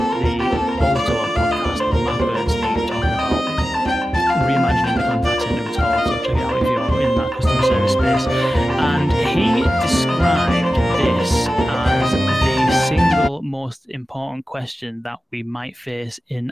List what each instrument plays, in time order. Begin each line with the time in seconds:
Already playing: steel-string acoustic guitar A#3 C4 F4, fiddle A4, tin whistle A5
0.10 steel-string acoustic guitar D3 A#3, fiddle A#4, tin whistle A#5 C6, bodhran
0.14 steel-string acoustic guitar C4 F4
0.23 steel-string acoustic guitar D3 A#3 C4 F4, fiddle A#4, tin whistle A#5, bodhran
0.39 fiddle G4, tin whistle G5, bodhran
0.44 steel-string acoustic guitar A#3 C4 F4
0.50 fiddle A4 A#4, tin whistle A5, bodhran
0.58 steel-string acoustic guitar A#3 C4 F4, bodhran
0.67 fiddle A#4, tin whistle A#5, bodhran
0.75 steel-string acoustic guitar D3, bodhran
0.79 steel-string acoustic guitar A3 D4 F4, fiddle F5, tin whistle F6, bodhran
0.95 fiddle D5, tin whistle D6, bodhran
1.02 steel-string acoustic guitar D3 A3 D4 F4
1.06 tin whistle D#6, bodhran
1.18 tin whistle C6
1.23 steel-string acoustic guitar D3 A3 D4 F4, tin whistle D6, bodhran
1.34 steel-string acoustic guitar D3 A3 D4 F4, fiddle F5, tin whistle F6, bodhran
1.51 fiddle D#5, tin whistle D#6, bodhran
1.58 steel-string acoustic guitar D3 A3 D4 F4
1.63 fiddle D5, tin whistle D6, bodhran
1.72 steel-string acoustic guitar D3 A3 D4 F4, bodhran
1.79 fiddle C5, tin whistle C6, bodhran
1.87 bodhran
1.91 steel-string acoustic guitar D3 G3 A#3 F4, fiddle A#4, tin whistle A#5, bodhran
2.07 fiddle D5, tin whistle D6, bodhran
2.13 steel-string acoustic guitar G3 A#3 F4
2.19 fiddle C5, tin whistle C6, bodhran
2.34 steel-string acoustic guitar D3 G3 A#3 F4, fiddle A#4, tin whistle A#5, bodhran
2.46 steel-string acoustic guitar D3 G3 A#3 F4, fiddle A#4, tin whistle A#5, bodhran
2.62 fiddle A4, tin whistle A5, bodhran
2.70 steel-string acoustic guitar G3 A#3 F4
2.75 fiddle A#4, tin whistle A#5, bodhran
2.83 steel-string acoustic guitar G3 A#3 F4, bodhran
2.90 fiddle D5, bodhran
2.97 bodhran
3.02 steel-string acoustic guitar D#3 G3, fiddle G5, tin whistle G6, bodhran
3.06 steel-string acoustic guitar C4 D#4
3.17 fiddle D#5, tin whistle D#6, bodhran
3.25 steel-string acoustic guitar G3 C4 D#4
3.31 bodhran
3.47 steel-string acoustic guitar D#3 G3 C4 D#4, bodhran
3.58 steel-string acoustic guitar D#3 G3 C4 D#4, fiddle A#5, tin whistle A#6, bodhran
3.73 fiddle A5, tin whistle A6, bodhran
3.79 steel-string acoustic guitar G3 C4 D#4
3.86 fiddle G5, tin whistle G6, bodhran
3.92 steel-string acoustic guitar G3 C4 D#4, bodhran
4.02 bodhran
4.08 bodhran
4.13 steel-string acoustic guitar F3 A3 C4 F4, fiddle A5, tin whistle A6, bodhran
4.27 fiddle F5, tin whistle F6, bodhran
4.34 steel-string acoustic guitar A3 C4 F4
4.41 bodhran
4.55 steel-string acoustic guitar F3 A3 C4 F4, bodhran
4.67 steel-string acoustic guitar F3 A3 C4 F4, fiddle A5, tin whistle A6, bodhran
4.84 fiddle G5, tin whistle G6, bodhran
4.89 steel-string acoustic guitar A3 C4 F4
4.96 fiddle F5, tin whistle F6, bodhran
5.02 steel-string acoustic guitar A3 C4 F4, bodhran
5.11 bodhran
5.17 bodhran
5.22 steel-string acoustic guitar A#3 D4 F4 A#4, fiddle D5, bodhran
5.26 tin whistle D6
5.38 fiddle A#4, bodhran
5.46 steel-string acoustic guitar D4 F4 A#4
5.51 bodhran
5.65 steel-string acoustic guitar A#3 D4 F4 A#4, bodhran
5.76 steel-string acoustic guitar A#3 D4 F4, fiddle G5, tin whistle F6, bodhran
5.81 steel-string acoustic guitar A#4, fiddle F5
5.93 bodhran
5.98 steel-string acoustic guitar F4 A#4, fiddle D#5
6.03 steel-string acoustic guitar D4, bodhran
6.08 steel-string acoustic guitar A#4, fiddle D5, tin whistle D6
6.14 steel-string acoustic guitar D4 F4, bodhran
6.21 fiddle C5 D5, tin whistle D6
6.28 steel-string acoustic guitar C4, bodhran
6.33 steel-string acoustic guitar D#4 G4 C5, fiddle A#4, tin whistle A#5, bodhran
6.49 fiddle C5, tin whistle C6, bodhran
6.53 steel-string acoustic guitar D#4 G4 C5
6.61 fiddle C5, tin whistle C6, bodhran
6.76 steel-string acoustic guitar C4 D#4 G4 C5, fiddle D5, tin whistle D6, bodhran
6.88 steel-string acoustic guitar C4 D#4 G4 C5, fiddle C5, tin whistle C6, bodhran
7.04 bodhran
7.10 steel-string acoustic guitar D#4 G4 C5
7.16 bodhran
7.23 steel-string acoustic guitar D#4 G4 C5, bodhran
7.32 bodhran
7.38 bodhran
7.43 cello C3, steel-string acoustic guitar C4 D#4 G4 C5, fiddle D#5, tin whistle D#6, bodhran
7.59 fiddle C5, tin whistle C6, bodhran
7.65 steel-string acoustic guitar D#4 G4 C5
7.71 cello G2, bodhran
7.86 steel-string acoustic guitar C4 D#4 G4 C5, bodhran
7.99 cello C3, steel-string acoustic guitar C4 D#4 G4 C5, fiddle F5, tin whistle F6, bodhran
8.13 fiddle D#5, tin whistle D#6, bodhran
8.21 steel-string acoustic guitar D#4 G4 C5, tin whistle D6
8.26 cello C3, fiddle D5, bodhran
8.34 steel-string acoustic guitar D#4 G4 C5, bodhran
8.41 fiddle C5, tin whistle C6, bodhran
8.50 tin whistle A#5, bodhran
8.55 cello A#2, steel-string acoustic guitar D3 A#3 C4 F4, fiddle A#4, bodhran
8.70 fiddle G4, tin whistle G5, bodhran
8.76 steel-string acoustic guitar A#3 C4 F4, tin whistle A5
8.82 cello F2, fiddle A4, bodhran
8.96 steel-string acoustic guitar D3 A#3 C4 F4, fiddle A#4, tin whistle A#5, bodhran
9.08 cello A#2, steel-string acoustic guitar D3 A#3 C4 F4, fiddle A#4, tin whistle A#5, bodhran
9.24 fiddle G4, tin whistle G5, bodhran
9.30 steel-string acoustic guitar A#3 C4 F4
9.35 cello A#2, fiddle A4, tin whistle A5, bodhran
9.45 steel-string acoustic guitar A#3 C4 F4, bodhran
9.51 fiddle A#4, tin whistle A#5, bodhran
9.60 tin whistle F6, bodhran
9.65 cello F2, steel-string acoustic guitar F3 A3 C4 D#4, fiddle F5, bodhran
9.79 tin whistle D6, bodhran
9.83 steel-string acoustic guitar D#4, fiddle D5
9.89 cello C3, steel-string acoustic guitar A3 C4
9.93 tin whistle D6, bodhran
10.09 steel-string acoustic guitar F3 A3 C4, fiddle D#5, tin whistle D#6, bodhran
10.13 steel-string acoustic guitar D#4
10.19 cello F2, steel-string acoustic guitar F3, fiddle F5, tin whistle F6, bodhran
10.24 steel-string acoustic guitar A3 C4 D#4
10.36 fiddle D#5, tin whistle D#6, bodhran
10.44 steel-string acoustic guitar A3 C4 D#4, tin whistle D6
10.48 cello F3, fiddle D5, bodhran
10.57 steel-string acoustic guitar C4 D#4, bodhran
10.62 steel-string acoustic guitar A3, fiddle C5, tin whistle C6, bodhran
10.71 tin whistle A#5, bodhran
10.76 cello A#2, steel-string acoustic guitar F3 G3 A#3, fiddle A#4, bodhran
10.81 steel-string acoustic guitar D4
10.90 tin whistle D6, bodhran
10.94 fiddle D5
10.98 steel-string acoustic guitar G3 A#3 D4, tin whistle C6
11.03 cello F2, fiddle C5, bodhran
11.16 steel-string acoustic guitar F3 G3, fiddle A#4, tin whistle A#5, bodhran
11.21 steel-string acoustic guitar A#3 D4
11.30 cello A#2, steel-string acoustic guitar F3 G3 A#3 D4, fiddle A#4, tin whistle A#5, bodhran
11.45 fiddle A4, tin whistle A5, bodhran
11.52 steel-string acoustic guitar G3 A#3 D4
11.57 cello A#2, fiddle A#4, tin whistle A#5, bodhran
11.65 steel-string acoustic guitar G3 A#3 D4, bodhran
11.74 fiddle D5, tin whistle D6
11.80 fiddle G5, bodhran
11.84 cello C3, steel-string acoustic guitar D#3 G3 C4 D#4, tin whistle G6, bodhran
12.01 fiddle D#5, tin whistle D#6, bodhran
12.07 steel-string acoustic guitar G3 C4 D#4
12.13 cello G2, bodhran
12.28 steel-string acoustic guitar D#3 G3 C4, tin whistle A6, bodhran
12.32 steel-string acoustic guitar D#4
12.40 cello C3, steel-string acoustic guitar D#3 G3 C4 D#4, fiddle A#5, tin whistle A#6, bodhran
12.57 fiddle A5, tin whistle A6, bodhran
12.63 steel-string acoustic guitar G3 C4 D#4
12.68 cello C3, fiddle G5, tin whistle G6, bodhran
12.75 steel-string acoustic guitar G3 C4 D#4, bodhran
12.83 bodhran
12.90 bodhran
12.95 cello F2, steel-string acoustic guitar F3 A3 C4 F4, fiddle A5, tin whistle A6, bodhran
13.13 fiddle F5, tin whistle F6
13.18 steel-string acoustic guitar A3 C4 F4
13.23 cello C3, bodhran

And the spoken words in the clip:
the Balto podcast with Mark Bernstein talking about reimagining the contact center it's called so check it out if you're in that customer service space. And he described this as the single most important question that we might face in